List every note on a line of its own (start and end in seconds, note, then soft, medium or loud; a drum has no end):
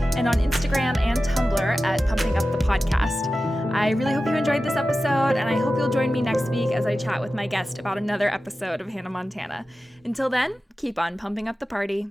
0.00 0.11 E1 loud
0.00 0.53 E2 loud
0.00 0.73 B2 medium
0.00 0.93 B4 medium
0.00 0.11 D5 medium
0.00 0.95 E5 medium
0.00 0.74 G#5 loud
0.12 1.16 E3 medium
0.12 closed hi-hat medium
0.33 0.73 E1 loud
0.33 0.94 G#3 medium
0.33 kick loud
0.33 closed hi-hat medium
0.54 1.14 E2 medium
0.54 clap loud
0.54 closed hi-hat medium
0.74 1.56 B2 medium
0.74 2.25 G#5 medium
0.74 closed hi-hat medium
0.95 1.55 E1 loud
0.95 1.98 G#3 medium
0.95 1.36 E5 medium
0.95 kick loud
1.15 1.35 E2 medium
1.15 1.57 D5 medium
1.15 closed hi-hat medium
1.36 2.18 E2 medium
1.36 3.09 E5 loud
1.36 closed hi-hat medium
1.57 2.38 B2 medium
1.57 3.42 D5 medium
1.57 closed hi-hat medium
1.78 2.81 E3 medium
1.78 closed hi-hat medium
1.98 2.31 E1 loud
1.98 2.59 G#3 medium
1.98 2.25 C5 medium
1.98 kick medium
1.98 closed hi-hat medium
2.19 2.80 E2 loud
2.19 4.24 B4 medium
2.19 clap loud
2.19 closed hi-hat medium
2.30 2.39 E2 loud
2.40 3.02 B2 medium
2.40 closed hi-hat medium
2.60 2.90 E1 loud
2.60 3.02 G#3 medium
2.60 kick loud
2.81 3.02 E2 medium
2.81 closed hi-hat medium
2.92 3.02 E1 loud
2.92 kick medium
3.02 3.83 A2 medium
3.02 4.12 A5 loud
3.22 4.04 C3 medium
3.33 4.26 E5 medium
3.44 4.47 E3 medium
3.64 4.25 A3 medium
3.85 4.45 A2 medium
4.06 4.86 C3 medium
4.06 5.56 G#5 medium
4.26 5.28 A3 medium
4.26 4.67 E5 medium
4.47 4.66 A2 medium
4.47 4.88 D5 medium
4.67 5.49 A2 medium
4.67 6.40 E5 loud
4.88 5.69 C3 medium
4.88 6.73 D5 medium
5.09 6.12 E3 medium
5.29 5.89 A3 medium
5.29 5.56 C5 medium
5.50 6.10 A2 medium
5.50 6.39 B4 medium
5.71 6.26 C3 medium
5.91 6.32 A3 medium
6.12 6.33 A2 medium
6.27 9.75 C3 medium
6.27 9.79 E3 medium
6.33 9.83 A3 medium
6.33 8.31 C5 medium
6.39 9.87 B2 medium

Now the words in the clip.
and on Instagram and Tumblr at Pumping Up the Podcast. I really hope you enjoyed this episode, and I hope you'll join me next week as I chat with my guest about another episode of Hannah Montana. Until then, keep on pumping up the party.